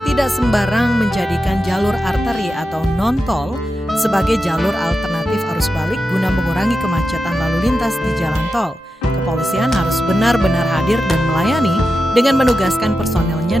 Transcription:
0.00 1.11 G3 medium
0.00 1.11 B3 medium
0.00 0.80 D4 medium
0.00 0.45 A4 medium
0.08 0.36 F#1 medium
0.08 0.50 F#4 medium
0.08 kick loud
0.42 1.13 E1 medium
0.42 0.76 E2 medium
0.42 0.77 B4 medium
0.42 kick medium
0.77 3.26 E2 medium
0.77 1.14 B4 medium
1.11 1.80 G3 soft
1.11 1.47 G4 medium
1.29 1.43 E1 medium
1.45 1.74 F#1 medium
1.45 1.64 C4 medium
1.45 3.15 G4 medium
1.45 kick medium
1.64 2.15 D4 soft
1.80 2.09 E1 medium
1.80 2.49 G3 soft
2.15 2.43 E2 medium
2.15 2.33 C4 medium
2.15 kick loud
2.33 3.26 D4 soft
2.49 2.78 E2 medium
2.49 3.87 G3 medium
2.83 3.12 E1 medium
2.83 3.90 G4 medium
2.83 kick loud
3.17 3.89 D2 medium
3.17 3.52 D3 medium
3.17 kick loud
3.53 6.32 D3 medium
3.87 4.55 A3 medium
3.87 4.53 E5 medium
4.06 4.20 D2 medium
4.21 4.50 E2 medium
4.21 4.90 D4 medium
4.21 kick medium
4.56 4.85 D2 medium
4.56 5.25 A3 soft
4.56 4.65 A4 medium
4.56 4.65 B4 medium
4.56 5.22 D5 loud
4.91 5.19 D3 medium
4.91 5.94 D4 medium
4.91 kick loud
5.25 5.54 G2 medium
5.25 6.36 A3 medium
5.25 5.58 A4 medium
5.59 5.88 G1 medium
5.59 6.35 G4 medium
5.59 5.93 B4 medium
5.59 kick loud
5.94 6.22 B1 medium
5.94 6.65 D4 medium
5.94 6.66 B4 medium
6.28 6.71 C2 medium
6.28 7.73 C3 medium
6.28 kick loud
6.62 7.31 C4 soft
6.62 7.34 C5 medium
6.80 6.95 E2 medium
6.97 7.26 D2 medium
6.97 7.73 D4 medium
6.97 kick medium
7.32 7.60 C2 medium
7.32 8.01 C4 soft
7.32 7.70 D5 medium
7.66 7.95 D2 medium
7.66 8.42 D3 medium
7.66 8.70 C5 medium
7.66 kick medium
8.01 8.29 C2 medium
8.01 8.42 A3 medium
8.35 kick medium
8.35 crash medium
9.01 9.32 C2 loud
9.01 10.39 C3 medium
9.01 11.74 C4 medium
9.01 11.74 G4 medium
9.01 9.36 B4 medium
9.01 11.75 E5 medium
9.01 11.75 B5 medium
9.01 kick loud
9.22 9.55 B3 medium
9.38 10.23 G3 soft
9.38 10.44 E5 medium
9.56 9.98 C2 medium
9.56 10.05 B3 medium
9.56 9.72 C5 medium
9.73 11.09 E3 medium
9.73 kick loud
9.73 clap medium
9.89 11.26 E4 medium
10.07 10.35 C2 medium
10.07 10.57 B3 soft
10.07 10.40 D5 medium
10.24 10.74 G3 medium
10.40 11.85 C3 medium
10.40 10.70 C3 medium
10.40 10.79 D5 medium
10.40 10.76 E5 medium
10.40 kick loud
10.58 10.93 B3 soft
10.75 11.04 C2 medium
10.75 11.60 G3 medium
10.75 11.48 C5 medium
10.75 10.92 D5 medium
11.09 11.39 C2 medium
11.09 11.77 E3 medium
11.09 11.59 C5 medium
11.09 kick loud
11.09 clap loud
11.27 12.64 E4 medium
11.44 11.73 F#1 medium
11.44 11.85 B3 medium
11.44 12.83 E5 loud
11.61 11.86 G3 medium
11.77 12.07 F1 loud
11.77 13.15 F3 medium
11.77 13.60 C4 medium
11.77 13.60 F4 medium
11.77 12.12 A4 medium
11.77 13.60 A4 medium
11.77 13.60 E5 medium
11.77 kick loud
11.94 12.28 C4 medium
12.12 12.46 A3 medium
12.30 12.73 F1 medium
12.30 12.80 C4 soft
12.30 12.47 B4 medium
12.46 12.99 A3 medium
12.46 kick loud
12.46 clap loud
12.64 13.60 E4 medium
12.82 13.18 F1 medium
12.82 13.32 C4 medium
12.82 13.14 C5 medium
12.99 13.51 A3 medium
13.16 13.44 F2 medium
13.16 13.60 F3 medium
13.16 13.49 D5 medium
13.16 kick loud
13.34 13.60 C4 soft
13.50 13.60 F1 medium
13.50 13.60 A3 medium
13.50 13.60 C5 medium

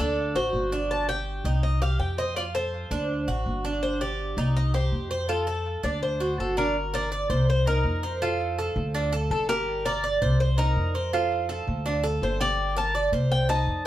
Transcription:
0.00 0.33 D2 medium
0.00 0.34 D4 medium
0.00 0.36 A4 medium
0.35 0.52 A1 medium
0.35 0.71 F#4 medium
0.35 0.70 C5 medium
0.53 1.39 G1 medium
0.72 1.08 D4 medium
0.91 1.07 A5 loud
1.09 1.44 G4 medium
1.09 1.63 G5 loud
1.44 1.96 C2 loud
1.44 1.81 D#4 medium
1.63 1.80 D#5 loud
1.82 2.17 G4 medium
1.82 1.99 F5 medium
1.99 2.85 F2 medium
1.99 2.19 G5 medium
2.18 2.36 C5 medium
2.18 2.35 D#5 medium
2.36 2.54 F4 medium
2.36 2.41 D5 medium
2.55 2.90 A4 medium
2.55 3.61 C5 medium
2.91 3.25 D2 loud
2.91 3.27 D4 medium
3.28 3.45 A1 medium
3.28 3.63 F#4 medium
3.46 4.32 G1 medium
3.65 4.00 D4 medium
3.83 4.00 C5 medium
4.01 4.37 G4 medium
4.01 4.56 D5 medium
4.37 4.88 C2 loud
4.37 4.73 D#4 medium
4.57 4.73 D#5 medium
4.74 5.10 G4 medium
4.74 5.31 C5 medium
4.92 5.78 F2 medium
5.11 5.29 C5 medium
5.29 5.47 F4 medium
5.29 5.80 A4 medium
5.47 5.83 A4 medium
5.83 6.35 D2 medium
5.83 6.19 D4 medium
5.83 6.02 D5 medium
6.03 6.54 C5 medium
6.20 6.56 F#4 medium
6.39 7.24 G1 medium
6.39 6.57 A4 medium
6.57 6.75 D4 medium
6.57 6.95 A#4 medium
6.94 7.11 A#4 medium
6.94 7.45 D5 loud
7.12 7.29 D5 medium
7.30 7.81 C2 medium
7.30 7.65 C5 medium
7.50 7.66 C5 loud
7.67 8.02 D#4 medium
7.67 8.18 A#4 medium
7.84 8.70 F2 medium
8.03 8.21 C5 medium
8.22 8.57 F4 medium
8.22 8.73 A4 medium
8.59 8.94 A4 medium
8.76 9.27 D2 loud
8.95 9.12 D4 medium
9.13 9.48 A4 medium
9.30 10.16 G1 medium
9.30 9.49 A4 medium
9.49 9.84 G4 medium
9.49 9.86 A#4 loud
9.85 10.03 A#4 medium
9.85 10.40 D5 loud
10.04 10.21 D5 medium
10.22 10.72 C2 loud
10.22 10.57 C5 medium
10.40 10.59 C5 loud
10.58 10.93 D#4 medium
10.58 11.13 A#4 loud
10.76 11.61 F2 medium
10.95 11.12 C5 medium
11.13 11.48 F4 medium
11.13 11.64 A4 medium
11.49 11.84 A4 medium
11.67 12.18 D2 loud
11.86 12.03 D4 medium
12.04 12.39 A4 medium
12.22 13.07 G1 medium
12.22 12.39 C5 medium
12.41 12.75 G4 medium
12.41 12.77 D5 loud
12.76 12.94 A#4 medium
12.76 13.11 A5 medium
12.95 13.12 D5 medium
13.12 13.63 C2 medium
13.12 13.48 C5 medium
13.32 13.48 G5 loud
13.49 13.84 D#4 medium
13.49 13.83 A5 loud
13.67 13.86 F2 medium

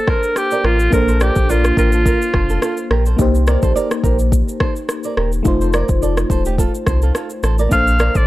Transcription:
0.00 0.87 A#3 medium
0.00 0.91 D4 medium
0.00 0.10 A4 loud
0.00 0.89 A4 medium
0.00 0.90 C5 medium
0.07 0.21 A4 medium
0.07 0.39 A#4 medium
0.07 0.20 C5 medium
0.07 kick medium
0.07 cross-stick medium
0.23 shaker soft
0.36 0.67 G4 medium
0.36 cross-stick medium
0.36 shaker medium
0.51 0.62 A#4 medium
0.51 0.62 D5 medium
0.51 shaker soft
0.64 0.89 A1 medium
0.64 0.93 F4 medium
0.64 0.77 G4 medium
0.64 0.77 A#4 medium
0.64 cross-stick medium
0.79 shaker soft
0.90 1.31 A#1 loud
0.90 3.14 A#3 medium
0.90 3.15 D4 medium
0.90 3.15 A4 medium
0.90 1.23 A#4 loud
0.90 kick loud
0.90 shaker medium
0.95 3.16 C5 medium
1.08 1.19 A4 medium
1.08 1.18 C5 medium
1.08 shaker soft
1.20 1.52 G4 medium
1.20 1.34 A#4 medium
1.20 1.33 D5 medium
1.20 cross-stick loud
1.20 shaker soft
1.36 1.72 A#1 medium
1.36 kick medium
1.36 shaker medium
1.49 1.78 F4 medium
1.49 1.62 A#4 medium
1.49 1.61 D5 medium
1.49 shaker medium
1.65 cross-stick medium
1.65 shaker soft
1.77 2.15 A1 medium
1.77 2.87 F4 medium
1.77 1.90 G4 medium
1.77 1.90 A#4 medium
1.77 kick medium
1.77 shaker medium
1.92 2.04 F4 medium
1.92 2.03 A4 medium
1.92 shaker medium
2.06 2.19 F4 medium
2.06 2.18 A#4 medium
2.06 kick medium
2.06 shaker medium
2.22 shaker medium
2.34 2.59 F1 loud
2.34 2.47 A4 medium
2.34 2.47 C5 medium
2.34 kick medium
2.34 cross-stick medium
2.49 2.60 F4 medium
2.49 2.60 A4 medium
2.49 shaker soft
2.62 2.75 F4 medium
2.62 2.75 A4 medium
2.62 cross-stick medium
2.62 shaker medium
2.77 shaker soft
2.90 3.15 A#1 loud
2.90 3.04 G4 medium
2.90 3.03 A#4 medium
2.90 cross-stick medium
3.06 3.17 A4 medium
3.06 3.16 C5 medium
3.06 shaker soft
3.17 3.57 C2 loud
3.17 5.40 A#3 medium
3.17 5.41 D#4 medium
3.17 5.42 G4 medium
3.17 kick loud
3.17 shaker medium
3.21 5.43 C5 medium
3.35 shaker soft
3.47 3.60 A#4 medium
3.47 3.59 D5 medium
3.47 cross-stick loud
3.47 shaker soft
3.62 3.74 A#1 medium
3.62 3.73 A4 medium
3.62 3.73 C5 medium
3.62 kick loud
3.62 shaker medium
3.76 3.88 A#4 medium
3.76 3.88 D5 medium
3.76 shaker medium
3.91 cross-stick medium
3.91 shaker soft
4.04 4.42 A#1 medium
4.04 4.17 G4 medium
4.04 4.16 A#4 medium
4.04 kick medium
4.04 shaker medium
4.19 shaker medium
4.32 kick medium
4.32 shaker medium
4.48 shaker medium
4.60 4.73 A4 medium
4.60 4.73 C5 medium
4.60 kick medium
4.60 cross-stick loud
4.76 shaker soft
4.89 cross-stick medium
4.89 shaker medium
5.04 5.15 A#4 medium
5.04 5.15 D5 medium
5.04 shaker soft
5.17 5.42 D#1 medium
5.17 5.30 G4 medium
5.17 5.29 A#4 medium
5.17 cross-stick medium
5.32 shaker soft
5.43 5.84 F1 loud
5.43 7.66 A3 medium
5.43 7.67 D#4 medium
5.43 7.68 F4 medium
5.43 kick loud
5.43 shaker medium
5.48 7.69 C5 medium
5.61 5.72 A4 medium
5.61 5.71 C5 medium
5.61 shaker soft
5.73 5.87 A#4 medium
5.73 5.86 D5 medium
5.73 cross-stick loud
5.73 shaker soft
5.89 6.25 F1 medium
5.89 kick medium
5.89 shaker soft
6.02 6.15 A4 medium
6.02 6.14 D5 medium
6.02 shaker medium
6.17 cross-stick medium
6.17 shaker soft
6.30 6.68 D#1 medium
6.30 6.43 A4 medium
6.30 6.43 C5 medium
6.30 kick medium
6.30 shaker medium
6.45 6.56 D#4 medium
6.45 6.56 G4 medium
6.45 shaker medium
6.58 6.71 F4 medium
6.58 6.71 A4 medium
6.58 kick medium
6.58 shaker medium
6.75 shaker medium
6.87 7.11 C2 loud
6.87 6.99 A4 medium
6.87 6.99 C5 medium
6.87 kick medium
6.87 cross-stick medium
6.87 shaker medium
7.02 7.13 F4 medium
7.02 7.12 A4 medium
7.02 shaker soft
7.15 7.28 F4 medium
7.15 7.28 A4 medium
7.15 cross-stick medium
7.15 shaker medium
7.30 shaker soft
7.43 7.68 A1 medium
7.43 7.56 A4 medium
7.43 7.56 C5 medium
7.43 cross-stick medium
7.43 shaker soft
7.58 7.70 A#4 medium
7.58 7.69 D5 medium
7.58 shaker soft
7.69 8.10 A#1 loud
7.69 8.26 A#3 medium
7.69 8.26 D4 medium
7.69 8.26 A4 medium
7.69 8.18 F5 loud
7.69 kick loud
7.69 shaker medium
7.74 8.26 C5 medium
7.87 shaker soft
7.99 8.13 A#4 medium
7.99 8.12 D5 medium
7.99 cross-stick loud
7.99 shaker soft
8.15 8.26 A1 medium
8.15 8.26 A4 medium
8.15 8.26 C5 medium
8.15 8.26 D5 loud
8.15 kick medium
8.15 shaker soft

